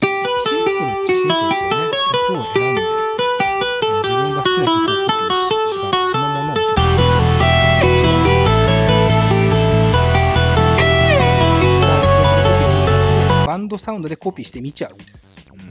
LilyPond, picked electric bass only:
\new Staff \with { instrumentName = "Picked electric bass" } { \clef bass \time 4/4 \key e \dorian \tempo 4 = 142 r1 | r1 | r1 | r1 |
e,,8 e,,8 e,,8 e,,8 e,,8 e,,8 e,,8 e,,8 | a,,8 a,,8 a,,8 a,,8 a,,8 a,,8 a,,8 e,,8~ | e,,8 e,,8 e,,8 e,,8 e,,8 e,,8 e,,8 fis,,8~ | fis,,8 fis,,8 fis,,8 fis,,8 fis,,8 fis,,8 fis,,8 fis,,8 | }